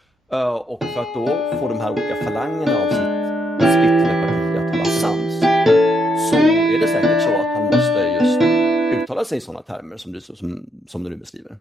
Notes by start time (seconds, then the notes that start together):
0.81 E2 G#4
1.26 D4
1.52 E2
1.97 G#4
2.21 E2
2.66 D4
2.91 E2 G#3
3.59 A2 E3 C#4 E4 G4
4.05 E4
4.28 A2
4.73 E4
4.85 G4
4.96 A2
5.42 E4 G4
5.66 A2 C#4 A4
6.33 E2 D#4
6.53 E4
6.82 D4
7.03 E3 D4
7.24 D#4
7.37 D4
7.72 B2 D4
8.20 B3
8.40 E3 E4